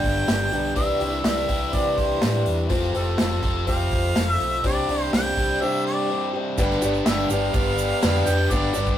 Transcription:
Already playing: steel-string acoustic guitar G2 D3 G3 B3 D4 G4, overdriven electric guitar G2 D3 G3 B3 D4 G4, harmonica G5
0.04 fingered electric bass G1, kick, open hi-hat
0.27 fingered electric bass G1, steel-string acoustic guitar G3 B3 D4 G4, snare, open hi-hat
0.52 fingered electric bass B1, steel-string acoustic guitar G3 B3 D4 G4, open hi-hat
0.76 fingered electric bass C2, steel-string acoustic guitar C3 E3 G3 D4 G4, overdriven electric guitar C4 E4, harmonica E5, kick, open hi-hat
1.00 fingered electric bass C2, steel-string acoustic guitar G3 D4 G4, open hi-hat
1.24 fingered electric bass C2, steel-string acoustic guitar E3 G3 D4 G4, harmonica E5, snare, open hi-hat
1.37 snare
1.49 fingered electric bass C2, overdriven electric guitar C3 G3 C4 E4 G4, kick, open hi-hat
1.72 steel-string acoustic guitar C3 E3 G3 D4 G4, fingered electric bass C3, harmonica D5, kick, open hi-hat
1.98 fingered electric bass C2, harmonica C5, kick, open hi-hat
2.20 fingered electric bass A2, steel-string acoustic guitar E3 G3 D4 G4, snare, open hi-hat
2.46 fingered electric bass E2, open hi-hat
2.69 fingered electric bass F1, steel-string acoustic guitar F3 A3 C4 G4, overdriven electric guitar F4 A4, kick, open hi-hat
2.94 fingered electric bass F1, steel-string acoustic guitar A3 C4 G4, harmonica A4, open hi-hat
3.18 fingered electric bass F1, steel-string acoustic guitar F3 A3 C4 G4, harmonica A4, snare, open hi-hat
3.31 snare
3.42 fingered electric bass F1, overdriven electric guitar F3 C4 F4 A4, kick, open hi-hat
3.66 fingered electric bass F1, steel-string acoustic guitar F3 A3 C4 G4, harmonica F5, kick, open hi-hat
3.91 fingered electric bass F1, kick, open hi-hat
4.15 fingered electric bass F1, steel-string acoustic guitar F3 A3 C4 G4, snare, open hi-hat
4.30 harmonica E5
4.40 fingered electric bass B1, open hi-hat
4.64 fingered electric bass C2, steel-string acoustic guitar C3 G3 C4 D4 G4, harmonica D5, kick, open hi-hat
4.89 fingered electric bass C2, steel-string acoustic guitar C4 D4 G4, open hi-hat
5.12 fingered electric bass C2, steel-string acoustic guitar G3 C4 D4 G4, harmonica G5, snare, open hi-hat
5.26 snare
5.36 fingered electric bass C2, overdriven electric guitar C3 G3 C4 D4 G4, kick, open hi-hat
5.60 steel-string acoustic guitar C3 G3 C4 D4 G4, harmonica E5
5.86 harmonica D5
6.10 steel-string acoustic guitar G3 C4 D4 G4
6.33 steel-string acoustic guitar C4 D4 G4
6.58 fingered electric bass G1, steel-string acoustic guitar G2 D3 G3 B3 D4 G4, harmonium G4 B4 D5, kick, crash, shaker
6.70 snare
6.82 fingered electric bass G1, steel-string acoustic guitar G3 B3 D4 G4, crash, shaker
6.94 shaker
7.06 fingered electric bass G1, steel-string acoustic guitar G2 D3 G3 B3 D4 G4, harmonica E5, snare, crash, shaker
7.29 fingered electric bass G1, steel-string acoustic guitar B3 D4 G4, harmonica F5, crash, shaker
7.33 steel-string acoustic guitar G3
7.54 fingered electric bass G1, steel-string acoustic guitar G3 B3 D4 G4, kick, crash, shaker
7.78 crash, shaker
8.02 fingered electric bass F2, steel-string acoustic guitar G2 D3 G3 B3 D4 G4, snare, crash, shaker
8.25 fingered electric bass F2, steel-string acoustic guitar G3 B3 D4 G4, harmonica G5, crash, shaker
8.50 fingered electric bass G1, steel-string acoustic guitar G2 D3 G3 B3 D4 G4, harmonica D5, kick, crash, shaker
8.73 fingered electric bass G1, steel-string acoustic guitar G3 B3 D4 G4, crash, shaker
8.86 kick, shaker

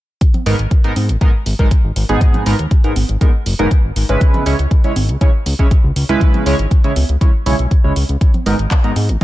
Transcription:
0.21 kick, closed hi-hat
0.34 closed hi-hat, high conga, low conga
0.46 analog synth bass G#1, analog polysynth G#2 G#3 B3 D#4 A#4, open hi-hat
0.59 analog synth bass G#1, closed hi-hat
0.71 kick, closed hi-hat
0.84 analog polysynth G#2 G#3 B3 D#4 A#4, closed hi-hat
0.96 analog synth bass G#2, open hi-hat, high conga
1.09 analog synth bass G#1, closed hi-hat
1.21 analog polysynth G#2 G#3 B3 D#4 A#4, kick, closed hi-hat
1.46 analog synth bass G#1, open hi-hat
1.59 analog synth bass G#1, analog polysynth G#2 G#3 B3 D#4 A#4, kick, closed hi-hat
1.71 kick, closed hi-hat
1.84 analog synth bass G#1
1.96 analog synth bass G#1, open hi-hat
2.09 analog synth bass G#1, analog polysynth G#2 G#3 B3 D#4 G#4, closed hi-hat
2.21 kick, closed hi-hat
2.34 closed hi-hat, high conga, low conga
2.46 analog synth bass G#1, analog polysynth G#2 G#3 B3 D#4 A#4, open hi-hat
2.59 analog synth bass D#2, closed hi-hat
2.71 kick, closed hi-hat
2.84 analog polysynth G#2 G#3 B3 D#4 A#4, closed hi-hat
2.96 analog synth bass G#1, open hi-hat, high conga
3.09 analog synth bass G#1, closed hi-hat
3.21 analog polysynth G#2 G#3 B3 D#4 A#4, kick, closed hi-hat
3.46 analog synth bass F#1, open hi-hat
3.59 analog synth bass F#1, analog polysynth G#2 G#3 B3 D#4 A#4, closed hi-hat
3.71 kick, closed hi-hat
3.84 analog synth bass G#1
3.96 analog synth bass G#1, open hi-hat
4.09 analog synth bass G#1, analog polysynth C#3 G#3 C#4 E4 B4, closed hi-hat
4.21 kick, closed hi-hat
4.34 closed hi-hat, high conga, low conga
4.46 analog synth bass C#2, analog polysynth C#3 G#3 C#4 E4 C#5, open hi-hat
4.59 analog synth bass C#2, closed hi-hat
4.71 kick, closed hi-hat
4.84 analog polysynth C#3 G#3 C#4 E4 C#5, closed hi-hat
4.96 analog synth bass G#1, open hi-hat, high conga
5.09 analog synth bass C#2, closed hi-hat
5.21 analog polysynth C#3 G#3 C#4 E4 C#5, kick, closed hi-hat
5.46 analog synth bass C#2, open hi-hat
5.59 analog synth bass C#2, analog polysynth C#3 G#3 C#4 E4 C#5, kick, closed hi-hat
5.71 kick, closed hi-hat
5.84 analog synth bass C#2
5.96 analog synth bass C#2, open hi-hat
6.09 analog synth bass C#2, analog polysynth C#3 G#3 C#4 E4 B4, closed hi-hat
6.21 kick, closed hi-hat
6.34 closed hi-hat, high conga, low conga
6.46 analog synth bass C#2, analog polysynth C#3 G#3 C#4 E4 C#5, open hi-hat
6.59 analog synth bass G#1, closed hi-hat
6.71 kick, closed hi-hat
6.84 analog polysynth C#3 G#3 C#4 E4 C#5, closed hi-hat
6.96 analog synth bass C#2, open hi-hat, high conga
7.09 analog synth bass C#2, closed hi-hat
7.21 analog polysynth C#3 G#3 C#4 E4 C#5, kick, closed hi-hat
7.46 analog synth bass B1, analog polysynth C#3 G#3 C#4 E4 C#5, open hi-hat
7.59 analog synth bass B1, closed hi-hat
7.71 kick, closed hi-hat
7.84 analog synth bass C#2, analog polysynth C#3 G#3 C#4 E4 C#5
7.96 analog synth bass C#2, open hi-hat
8.09 analog synth bass C#2, closed hi-hat
8.21 kick, closed hi-hat
8.34 closed hi-hat, high conga, low conga
8.46 analog synth bass G#1, analog polysynth G#2 G#3 B3 D#4 A#4, open hi-hat
8.59 analog synth bass G#1, closed hi-hat
8.71 kick, clap, closed hi-hat
8.84 analog polysynth G#2 G#3 B3 D#4 A#4, closed hi-hat
8.96 analog synth bass G#2, open hi-hat, high conga
9.09 analog synth bass G#1, closed hi-hat

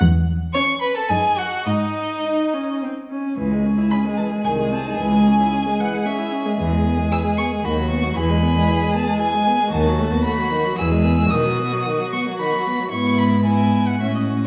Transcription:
0.01 cello E2
0.53 viola C#4, violin C#5 C#6
0.81 violin B4 B5
0.95 violin A4 A5
1.09 cello F#2, viola D#4, violin G#4 G#5
1.38 violin F#4 F#5
1.66 cello G#2, violin D#4 D#5
2.25 viola D#4
2.54 viola C#4
2.83 viola C4
3.10 viola C#4
3.37 cello C#2, viola E3, violin G#4
3.51 viola G#3
3.65 viola C#4
3.78 viola E4
3.91 viola C#4, violin B5
4.05 viola G#3
4.17 viola E3, violin A5
4.31 viola G#3
4.44 cello C2, viola D#3, violin G#5
4.59 viola G#3
4.72 viola C4, violin A5
4.85 viola D#4
4.99 cello C#2, viola E3, violin G#5
5.13 viola G#3
5.27 viola C#4
5.39 viola E4
5.53 viola C#4
5.66 viola G#3
5.79 viola E3, violin F#5
5.93 viola G#3
6.06 viola C#4, violin E5
6.18 viola E4
6.32 viola C#4
6.46 viola G#3
6.59 cello E2, viola E3, violin G#4
6.72 viola G#3
6.84 viola B3
6.98 viola G#3
7.12 viola E3, violin E6
7.24 viola G#3
7.37 viola B3, violin C#6
7.51 viola G#3
7.64 cello D#2, viola D#3, violin F#4 B5
7.77 viola F#3
7.90 viola B3, violin C#6
8.03 viola F#3
8.16 cello E2, viola E3, violin G#4 B5
8.30 viola G#3
8.42 viola B3
8.55 viola G#3
8.68 viola E3
8.82 viola G#3
8.94 viola B3, violin A5
9.07 viola G#3
9.19 viola E3, violin G#5
9.34 viola G#3
9.47 viola B3
9.60 viola G#3
9.71 cello D#2, viola D#3, violin F#4 A5
9.87 viola F#3
9.99 viola A3
10.12 viola B3
10.24 viola A3, violin B5
10.38 viola F#3
10.51 viola D#3
10.65 viola F#3
10.78 cello E2, viola E3, violin G#4 E6
10.91 viola G#3
11.04 viola B3
11.18 viola G#3
11.31 cello B2, viola D#3, violin F#4 D#6
11.45 viola F#3
11.59 viola B3
11.72 viola F#3
11.86 viola D#3
11.99 viola F#3
12.13 viola B3, violin C#6
12.27 viola F#3
12.39 viola D#3, violin B5
12.54 viola F#3
12.67 viola B3
12.80 viola F#3
12.91 cello G#2, viola B3, violin E4 C#6
13.18 violin B5
13.45 viola B3, violin E4 G#5
13.87 violin F#5
14.00 cello A2, viola C#4, violin F#4 E5
14.15 violin D#5

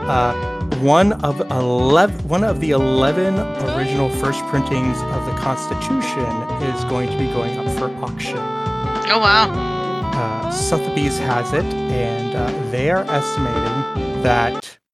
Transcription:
Already playing: tine electric piano D3 A3 C4 D4
0.01 slap bass D2, tenor saxophone B4, closed hi-hat
0.12 slap bass E2, tine electric piano E3 G3 D4 F#4, string section G3 D4 F#4, kick, closed hi-hat
0.31 slap bass E2, closed hi-hat
0.42 kick, closed hi-hat
0.60 slap bass E2, kick, closed hi-hat
0.72 snare, clap, closed hi-hat
0.90 closed hi-hat
1.01 slap bass D2, kick, closed hi-hat
1.19 closed hi-hat
1.30 string section G3 D4 F#4, closed hi-hat
1.49 slap bass G2, closed hi-hat
1.60 snare, closed hi-hat
1.78 slap bass E2, string section G3 D4 F#4, kick, closed hi-hat
1.89 snare, clap, closed hi-hat
2.08 slap bass E3, kick, closed hi-hat
2.19 kick, closed hi-hat
2.37 slap bass C2, closed hi-hat
2.47 slap bass D2, tine electric piano D3 A3 C4 G4, kick, closed hi-hat
2.67 closed hi-hat
2.78 tenor saxophone D4, kick, closed hi-hat
2.96 string section C4 D4 G4, tenor saxophone D4, muted slap bass stroke, kick, closed hi-hat
3.07 snare, clap, closed hi-hat
3.25 muted slap bass stroke, closed hi-hat
3.36 slap bass A1, kick, closed hi-hat
3.55 string section C4 D4 G4, closed hi-hat
3.66 tenor saxophone G4, kick, closed hi-hat
3.84 muted slap bass stroke, closed hi-hat
3.95 slap bass C2, snare, closed hi-hat
4.13 string section C4 D4 G4, kick, closed hi-hat
4.25 tenor saxophone E4, snare, clap, closed hi-hat
4.43 closed hi-hat
4.54 slap bass D2, string section C4 D4 G4, closed hi-hat
4.72 slap bass A1, tenor saxophone D#4, closed hi-hat
4.83 slap bass B1, tine electric piano D#3 A3 B3 F#4, string section B3 D#4 A4, kick, closed hi-hat
5.02 slap bass B1, closed hi-hat
5.13 kick, closed hi-hat
5.31 slap bass B1, kick, closed hi-hat
5.42 snare, clap, closed hi-hat
5.61 closed hi-hat
5.72 slap bass A1, kick, open hi-hat
5.90 snare, closed hi-hat
6.01 string section B3 D#4 A4, closed hi-hat, high tom
6.20 slap bass D2, closed hi-hat, high tom
6.31 closed hi-hat, mid tom
6.49 slap bass B1, string section B3 D#4 A4, closed hi-hat, mid tom
6.60 tenor saxophone F#4, closed hi-hat, mid tom
6.78 slap bass B2, closed hi-hat, mid tom
6.90 tenor saxophone G4, floor tom, open hi-hat
7.08 slap bass G1, closed hi-hat, floor tom
7.18 slap bass A1, tine electric piano C#3 A3 B3 G4, kick, closed hi-hat, crash
7.48 closed hi-hat
7.66 slap bass G1, string section B3 C#4 G4, kick, closed hi-hat
7.78 snare, clap, closed hi-hat
7.96 muted slap bass stroke
8.07 slap bass A1, closed hi-hat
8.25 string section B3 C#4 G4, closed hi-hat
8.32 tenor saxophone B4, closed hi-hat
8.38 tenor saxophone A4
8.66 slap bass B1, kick, closed hi-hat
8.84 string section B3 C#4 G4, tenor saxophone A4, kick, closed hi-hat
8.95 snare, clap, closed hi-hat
9.25 slap bass C#2, string section B3 C#4 G4, tenor saxophone G4, kick, open hi-hat
9.43 slap bass G1, closed hi-hat
9.50 tine electric piano C#3, tenor saxophone F4
9.54 slap bass A1, tine electric piano G3 A3 B3, string section B3 C#4 G4, tenor saxophone F#4, kick, closed hi-hat
9.84 closed hi-hat
10.02 slap bass B1, tenor saxophone E4, kick, closed hi-hat
10.13 tenor saxophone E4, snare, clap, closed hi-hat
10.31 muted slap bass stroke
10.42 slap bass A1, tenor saxophone G4, closed hi-hat
10.60 kick, closed hi-hat
10.71 string section B3 C#4 G4, closed hi-hat
10.90 muted slap bass stroke
11.01 slap bass E2, kick, closed hi-hat
11.19 string section B3 C#4 G4, closed hi-hat
11.31 tenor saxophone F#4, muted slap bass stroke, snare, clap, closed hi-hat
11.49 slap bass B1
11.56 tine electric piano D3, tenor saxophone A4
11.60 slap bass D2, tine electric piano A3 C4 G4, tenor saxophone G4, kick, open hi-hat
11.78 closed hi-hat
11.89 kick, closed hi-hat
12.19 closed hi-hat
12.37 slap bass D2, string section C4 D4 G4, kick, closed hi-hat
12.48 snare, clap, closed hi-hat
12.67 muted slap bass stroke
12.78 slap bass C2, closed hi-hat
12.96 string section C4 D4 G4, closed hi-hat
13.07 tenor saxophone A4, closed hi-hat
13.36 slap bass D2, kick, closed hi-hat
13.54 string section C4 D4 G4, tenor saxophone A4, kick, closed hi-hat
13.66 snare, clap, closed hi-hat
13.95 slap bass E2, tine electric piano D3 A3 C4 G4, string section C4 D4 G4, tenor saxophone G4, kick, open hi-hat
14.13 slap bass C2, closed hi-hat
14.24 slap bass D2, string section C4 D4 G4, tenor saxophone G4, kick, closed hi-hat
14.54 tenor saxophone A4, closed hi-hat

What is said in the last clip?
uh one of 11 one of the 11 original first printings of the constitution is going to be going up for auction Oh wow. uh sotheby's has it and uh they are estimating that